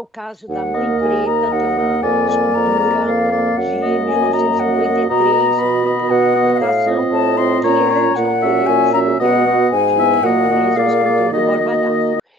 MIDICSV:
0, 0, Header, 1, 6, 480
1, 0, Start_track
1, 0, Key_signature, -6, "minor"
1, 0, Tempo, 519481
1, 447, Time_signature, 3, 2, 24, 8
1, 2361, Tempo, 508044
1, 6681, Tempo, 516796
1, 9561, Tempo, 550459
1, 11278, End_track
2, 0, Start_track
2, 0, Title_t, "Flute"
2, 0, Program_c, 0, 73
2, 448, Note_on_c, 0, 78, 44
2, 899, Note_off_c, 0, 78, 0
2, 926, Note_on_c, 0, 80, 47
2, 1166, Note_on_c, 0, 82, 51
2, 1180, Note_off_c, 0, 80, 0
2, 1405, Note_on_c, 0, 78, 51
2, 1419, Note_off_c, 0, 82, 0
2, 1874, Note_on_c, 0, 80, 49
2, 1888, Note_off_c, 0, 78, 0
2, 2352, Note_on_c, 0, 82, 55
2, 2366, Note_off_c, 0, 80, 0
2, 2836, Note_off_c, 0, 82, 0
2, 2842, Note_on_c, 0, 77, 52
2, 3318, Note_on_c, 0, 78, 47
2, 3333, Note_off_c, 0, 77, 0
2, 3785, Note_off_c, 0, 78, 0
2, 3790, Note_on_c, 0, 80, 60
2, 4039, Note_on_c, 0, 82, 54
2, 4053, Note_off_c, 0, 80, 0
2, 4286, Note_on_c, 0, 78, 58
2, 4300, Note_off_c, 0, 82, 0
2, 4747, Note_off_c, 0, 78, 0
2, 4753, Note_on_c, 0, 82, 64
2, 5222, Note_on_c, 0, 83, 59
2, 5236, Note_off_c, 0, 82, 0
2, 5712, Note_on_c, 0, 78, 71
2, 5726, Note_off_c, 0, 83, 0
2, 6124, Note_off_c, 0, 78, 0
2, 6130, Note_on_c, 0, 78, 54
2, 6177, Note_on_c, 0, 77, 66
2, 6187, Note_off_c, 0, 78, 0
2, 6449, Note_off_c, 0, 77, 0
2, 6672, Note_on_c, 0, 81, 67
2, 6908, Note_on_c, 0, 84, 66
2, 6922, Note_off_c, 0, 81, 0
2, 7143, Note_off_c, 0, 84, 0
2, 7148, Note_on_c, 0, 82, 71
2, 7635, Note_on_c, 0, 78, 70
2, 7648, Note_off_c, 0, 82, 0
2, 8107, Note_on_c, 0, 80, 73
2, 8121, Note_off_c, 0, 78, 0
2, 8347, Note_off_c, 0, 80, 0
2, 8352, Note_on_c, 0, 82, 65
2, 8408, Note_off_c, 0, 82, 0
2, 8611, Note_on_c, 0, 78, 77
2, 9079, Note_off_c, 0, 78, 0
2, 9084, Note_on_c, 0, 80, 66
2, 9564, Note_on_c, 0, 78, 71
2, 9577, Note_off_c, 0, 80, 0
2, 10024, Note_on_c, 0, 77, 65
2, 10037, Note_off_c, 0, 78, 0
2, 10504, Note_off_c, 0, 77, 0
2, 10509, Note_on_c, 0, 75, 50
2, 11278, Note_off_c, 0, 75, 0
2, 11278, End_track
3, 0, Start_track
3, 0, Title_t, "Oboe"
3, 0, Program_c, 1, 68
3, 685, Note_on_c, 1, 75, 35
3, 1159, Note_off_c, 1, 75, 0
3, 1169, Note_on_c, 1, 75, 28
3, 1634, Note_off_c, 1, 75, 0
3, 1646, Note_on_c, 1, 75, 32
3, 1866, Note_off_c, 1, 75, 0
3, 1872, Note_on_c, 1, 74, 35
3, 2105, Note_off_c, 1, 74, 0
3, 2111, Note_on_c, 1, 74, 31
3, 2578, Note_off_c, 1, 74, 0
3, 2583, Note_on_c, 1, 74, 33
3, 3065, Note_off_c, 1, 74, 0
3, 3080, Note_on_c, 1, 74, 31
3, 3317, Note_off_c, 1, 74, 0
3, 3557, Note_on_c, 1, 75, 33
3, 4032, Note_off_c, 1, 75, 0
3, 4040, Note_on_c, 1, 75, 35
3, 4516, Note_off_c, 1, 75, 0
3, 4531, Note_on_c, 1, 75, 38
3, 4757, Note_off_c, 1, 75, 0
3, 4762, Note_on_c, 1, 75, 44
3, 4981, Note_off_c, 1, 75, 0
3, 4987, Note_on_c, 1, 75, 37
3, 5464, Note_off_c, 1, 75, 0
3, 5485, Note_on_c, 1, 75, 39
3, 5947, Note_off_c, 1, 75, 0
3, 5952, Note_on_c, 1, 75, 41
3, 6190, Note_off_c, 1, 75, 0
3, 6428, Note_on_c, 1, 75, 41
3, 6905, Note_off_c, 1, 75, 0
3, 6910, Note_on_c, 1, 75, 45
3, 7149, Note_off_c, 1, 75, 0
3, 7154, Note_on_c, 1, 73, 48
3, 7390, Note_off_c, 1, 73, 0
3, 7399, Note_on_c, 1, 73, 44
3, 7633, Note_off_c, 1, 73, 0
3, 7882, Note_on_c, 1, 76, 47
3, 8353, Note_off_c, 1, 76, 0
3, 8364, Note_on_c, 1, 76, 47
3, 8601, Note_off_c, 1, 76, 0
3, 8604, Note_on_c, 1, 75, 49
3, 8842, Note_off_c, 1, 75, 0
3, 8852, Note_on_c, 1, 75, 48
3, 9083, Note_off_c, 1, 75, 0
3, 9340, Note_on_c, 1, 76, 45
3, 9566, Note_off_c, 1, 76, 0
3, 9587, Note_on_c, 1, 75, 41
3, 9800, Note_off_c, 1, 75, 0
3, 9815, Note_on_c, 1, 75, 37
3, 10033, Note_off_c, 1, 75, 0
3, 10046, Note_on_c, 1, 74, 37
3, 10270, Note_off_c, 1, 74, 0
3, 10280, Note_on_c, 1, 74, 37
3, 10511, Note_off_c, 1, 74, 0
3, 10525, Note_on_c, 1, 75, 42
3, 10758, Note_off_c, 1, 75, 0
3, 10767, Note_on_c, 1, 75, 36
3, 11238, Note_off_c, 1, 75, 0
3, 11278, End_track
4, 0, Start_track
4, 0, Title_t, "Clarinet"
4, 0, Program_c, 2, 71
4, 690, Note_on_c, 2, 70, 32
4, 1162, Note_off_c, 2, 70, 0
4, 1173, Note_on_c, 2, 70, 29
4, 1634, Note_off_c, 2, 70, 0
4, 1639, Note_on_c, 2, 70, 32
4, 1875, Note_off_c, 2, 70, 0
4, 1880, Note_on_c, 2, 70, 36
4, 2116, Note_off_c, 2, 70, 0
4, 2123, Note_on_c, 2, 70, 32
4, 2594, Note_off_c, 2, 70, 0
4, 2602, Note_on_c, 2, 70, 33
4, 3074, Note_off_c, 2, 70, 0
4, 3080, Note_on_c, 2, 70, 32
4, 3317, Note_off_c, 2, 70, 0
4, 3559, Note_on_c, 2, 66, 34
4, 4033, Note_off_c, 2, 66, 0
4, 4038, Note_on_c, 2, 66, 35
4, 4515, Note_off_c, 2, 66, 0
4, 4522, Note_on_c, 2, 66, 38
4, 4755, Note_off_c, 2, 66, 0
4, 4760, Note_on_c, 2, 66, 38
4, 4989, Note_off_c, 2, 66, 0
4, 4995, Note_on_c, 2, 66, 36
4, 5469, Note_off_c, 2, 66, 0
4, 5478, Note_on_c, 2, 66, 38
4, 5950, Note_off_c, 2, 66, 0
4, 5957, Note_on_c, 2, 66, 44
4, 6193, Note_off_c, 2, 66, 0
4, 6434, Note_on_c, 2, 65, 45
4, 6908, Note_off_c, 2, 65, 0
4, 6921, Note_on_c, 2, 65, 44
4, 7155, Note_off_c, 2, 65, 0
4, 7163, Note_on_c, 2, 65, 46
4, 7395, Note_off_c, 2, 65, 0
4, 7404, Note_on_c, 2, 65, 45
4, 7636, Note_off_c, 2, 65, 0
4, 7883, Note_on_c, 2, 66, 46
4, 8354, Note_off_c, 2, 66, 0
4, 8359, Note_on_c, 2, 66, 44
4, 8598, Note_off_c, 2, 66, 0
4, 8608, Note_on_c, 2, 66, 43
4, 8835, Note_off_c, 2, 66, 0
4, 8841, Note_on_c, 2, 66, 50
4, 9078, Note_off_c, 2, 66, 0
4, 9316, Note_on_c, 2, 64, 43
4, 9554, Note_off_c, 2, 64, 0
4, 9560, Note_on_c, 2, 66, 45
4, 9784, Note_off_c, 2, 66, 0
4, 9789, Note_on_c, 2, 66, 42
4, 10020, Note_off_c, 2, 66, 0
4, 10024, Note_on_c, 2, 68, 43
4, 10259, Note_off_c, 2, 68, 0
4, 10270, Note_on_c, 2, 68, 43
4, 10506, Note_off_c, 2, 68, 0
4, 10514, Note_on_c, 2, 66, 34
4, 10750, Note_off_c, 2, 66, 0
4, 10755, Note_on_c, 2, 66, 37
4, 11232, Note_off_c, 2, 66, 0
4, 11246, Note_on_c, 2, 66, 34
4, 11278, Note_off_c, 2, 66, 0
4, 11278, End_track
5, 0, Start_track
5, 0, Title_t, "French horn"
5, 0, Program_c, 3, 60
5, 697, Note_on_c, 3, 58, 37
5, 1163, Note_off_c, 3, 58, 0
5, 1169, Note_on_c, 3, 58, 29
5, 1634, Note_off_c, 3, 58, 0
5, 1641, Note_on_c, 3, 58, 37
5, 1876, Note_off_c, 3, 58, 0
5, 1890, Note_on_c, 3, 58, 32
5, 2105, Note_off_c, 3, 58, 0
5, 2111, Note_on_c, 3, 58, 36
5, 2587, Note_off_c, 3, 58, 0
5, 2598, Note_on_c, 3, 58, 37
5, 3072, Note_off_c, 3, 58, 0
5, 3094, Note_on_c, 3, 58, 34
5, 3324, Note_off_c, 3, 58, 0
5, 3562, Note_on_c, 3, 58, 34
5, 4035, Note_off_c, 3, 58, 0
5, 4045, Note_on_c, 3, 58, 37
5, 4519, Note_off_c, 3, 58, 0
5, 4533, Note_on_c, 3, 58, 39
5, 4765, Note_off_c, 3, 58, 0
5, 4771, Note_on_c, 3, 59, 37
5, 5003, Note_off_c, 3, 59, 0
5, 5009, Note_on_c, 3, 59, 39
5, 5476, Note_off_c, 3, 59, 0
5, 5481, Note_on_c, 3, 59, 41
5, 5951, Note_off_c, 3, 59, 0
5, 5961, Note_on_c, 3, 59, 46
5, 6195, Note_off_c, 3, 59, 0
5, 6435, Note_on_c, 3, 60, 45
5, 6908, Note_off_c, 3, 60, 0
5, 6921, Note_on_c, 3, 60, 48
5, 7155, Note_off_c, 3, 60, 0
5, 7162, Note_on_c, 3, 61, 52
5, 7394, Note_off_c, 3, 61, 0
5, 7402, Note_on_c, 3, 61, 47
5, 7635, Note_off_c, 3, 61, 0
5, 7892, Note_on_c, 3, 61, 50
5, 8358, Note_off_c, 3, 61, 0
5, 8369, Note_on_c, 3, 61, 47
5, 8603, Note_off_c, 3, 61, 0
5, 8619, Note_on_c, 3, 59, 48
5, 8849, Note_off_c, 3, 59, 0
5, 8864, Note_on_c, 3, 59, 51
5, 9089, Note_off_c, 3, 59, 0
5, 9330, Note_on_c, 3, 59, 44
5, 9561, Note_off_c, 3, 59, 0
5, 9573, Note_on_c, 3, 58, 47
5, 9793, Note_off_c, 3, 58, 0
5, 9805, Note_on_c, 3, 58, 47
5, 10028, Note_off_c, 3, 58, 0
5, 10039, Note_on_c, 3, 58, 42
5, 10266, Note_off_c, 3, 58, 0
5, 10277, Note_on_c, 3, 58, 45
5, 10510, Note_off_c, 3, 58, 0
5, 10519, Note_on_c, 3, 58, 39
5, 10755, Note_off_c, 3, 58, 0
5, 10763, Note_on_c, 3, 58, 37
5, 11236, Note_off_c, 3, 58, 0
5, 11278, End_track
6, 0, Start_track
6, 0, Title_t, "Bassoon"
6, 0, Program_c, 4, 70
6, 446, Note_on_c, 4, 39, 37
6, 875, Note_off_c, 4, 39, 0
6, 934, Note_on_c, 4, 39, 39
6, 1354, Note_off_c, 4, 39, 0
6, 1402, Note_on_c, 4, 39, 42
6, 1823, Note_off_c, 4, 39, 0
6, 1871, Note_on_c, 4, 41, 44
6, 2298, Note_off_c, 4, 41, 0
6, 2365, Note_on_c, 4, 41, 44
6, 2789, Note_off_c, 4, 41, 0
6, 2838, Note_on_c, 4, 41, 43
6, 3265, Note_off_c, 4, 41, 0
6, 3321, Note_on_c, 4, 42, 40
6, 3744, Note_off_c, 4, 42, 0
6, 3795, Note_on_c, 4, 42, 39
6, 4227, Note_off_c, 4, 42, 0
6, 4282, Note_on_c, 4, 42, 45
6, 4708, Note_off_c, 4, 42, 0
6, 4765, Note_on_c, 4, 47, 47
6, 5186, Note_off_c, 4, 47, 0
6, 5238, Note_on_c, 4, 47, 49
6, 5664, Note_off_c, 4, 47, 0
6, 5718, Note_on_c, 4, 47, 55
6, 6141, Note_off_c, 4, 47, 0
6, 6192, Note_on_c, 4, 45, 51
6, 6544, Note_off_c, 4, 45, 0
6, 6672, Note_on_c, 4, 45, 58
6, 7098, Note_off_c, 4, 45, 0
6, 7158, Note_on_c, 4, 46, 60
6, 7580, Note_off_c, 4, 46, 0
6, 7644, Note_on_c, 4, 46, 55
6, 8068, Note_off_c, 4, 46, 0
6, 8130, Note_on_c, 4, 46, 59
6, 8551, Note_off_c, 4, 46, 0
6, 8607, Note_on_c, 4, 47, 62
6, 9031, Note_off_c, 4, 47, 0
6, 9092, Note_on_c, 4, 44, 59
6, 9509, Note_off_c, 4, 44, 0
6, 9560, Note_on_c, 4, 46, 53
6, 9970, Note_off_c, 4, 46, 0
6, 10027, Note_on_c, 4, 46, 50
6, 10451, Note_off_c, 4, 46, 0
6, 10512, Note_on_c, 4, 51, 46
6, 10943, Note_off_c, 4, 51, 0
6, 11003, Note_on_c, 4, 51, 39
6, 11278, Note_off_c, 4, 51, 0
6, 11278, End_track
0, 0, End_of_file